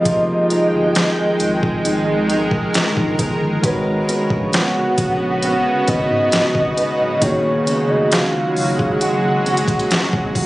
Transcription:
Already playing: sub bass F1, ambient pad D#3 G#3 G5, tine electric piano F3 F4 G4 G#4 A#4 D#5, steel-string acoustic guitar F4, soft synth lead D#5
0.05 steel-string acoustic guitar F3 A#4, kick, closed hi-hat
0.50 steel-string acoustic guitar D#4 G#4 A#4, closed hi-hat
0.73 sub bass G1
0.95 steel-string acoustic guitar G#4, snare, closed hi-hat
1.18 sub bass G#1
1.40 sub bass G#1, ambient pad A#4, closed hi-hat
1.63 kick
1.85 steel-string acoustic guitar D#4, closed hi-hat
2.30 steel-string acoustic guitar D#4 G#4 A#4, closed hi-hat
2.51 kick
2.74 snare, closed hi-hat
2.97 sub bass A#1, kick
3.19 sub bass G1, steel-string acoustic guitar A#4, kick, closed hi-hat
3.61 sub bass G#1, ambient pad C#3 B3 F#4, tine electric piano G#3 F#4 A#4, steel-string acoustic guitar G#3 B4, kick, closed hi-hat
3.66 tine electric piano B4 C#5
4.09 steel-string acoustic guitar C#4 F#4 B4, closed hi-hat
4.30 sub bass A#1, kick
4.53 steel-string acoustic guitar F#4, soft synth lead F#5, snare, closed hi-hat
4.76 sub bass A#1
4.98 sub bass A#1, kick, closed hi-hat
5.42 steel-string acoustic guitar C#4, soft synth lead F#5, closed hi-hat
5.88 sub bass G#1, steel-string acoustic guitar C#4 F#4 B4, soft synth lead D#5, kick, closed hi-hat
6.11 sub bass G#2
6.32 sub bass G#1, snare, closed hi-hat
6.55 sub bass G#1, kick
6.77 steel-string acoustic guitar B4, closed hi-hat
7.00 sub bass D1
7.20 sub bass D#1, tine electric piano D#3 A#3 D#4 F#4, steel-string acoustic guitar D#3 F#4, ambient pad F#3 G#3 F#4, soft synth lead C#5, kick, closed hi-hat
7.25 tine electric piano G#4 C#5
7.67 steel-string acoustic guitar G#3 C#4 F#4, closed hi-hat
7.89 sub bass F1, soft synth lead D#5
8.11 steel-string acoustic guitar C#4, soft synth lead F5, snare, closed hi-hat
8.34 sub bass F#1
8.56 sub bass F#1, open hi-hat
8.79 kick
9.01 steel-string acoustic guitar G#3, soft synth lead F#5, closed hi-hat
9.46 steel-string acoustic guitar G#3 C#4 F#4, closed hi-hat
9.57 closed hi-hat
9.68 kick, closed hi-hat
9.79 closed hi-hat
9.91 snare, closed hi-hat
10.13 sub bass G#1, kick
10.35 sub bass F#1, steel-string acoustic guitar F#4, kick, closed hi-hat, open hi-hat

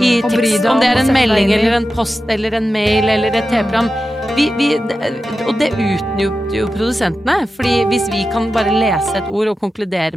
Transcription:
Already playing: duduk D3, ney D5
0.00 darbuka ka
0.05 oud D4
0.13 oud D4
0.22 oud D4
0.29 oud D4
0.35 oud D4
0.51 oud D4
0.94 upright bass D2, ney A#4, darbuka dum
0.98 oud A#3
1.66 darbuka ka
1.90 darbuka tek
2.86 upright bass D2, oud C4, ney C5, darbuka dum
3.34 oud A#3
3.80 oud C4, ney C5, darbuka ka
4.22 oud A3
4.28 oud A#3, ney A#4, darbuka tek
4.77 darbuka ka
4.99 ney C5
5.23 oud A#3, ney A#4, darbuka ka
5.32 oud A3
5.37 oud A#3, ney A#4
5.70 upright bass D2, oud G3, ney G4, darbuka dum
6.20 darbuka tek
6.44 darbuka ka
6.67 darbuka tek
7.62 upright bass D2, duduk D3, oud G4, ney G5, darbuka dum
8.10 oud F4, ney F5
8.54 oud F4
8.58 oud G4, ney G5, darbuka ka
9.06 oud F4, ney F5, darbuka tek

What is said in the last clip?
i tekst. Om, Om det er en melding eller en post eller en mail eller et TV-program. Vi, vi, og det utnytter jo produsentene, fordi hvis vi kan bare lese et ord og konkludere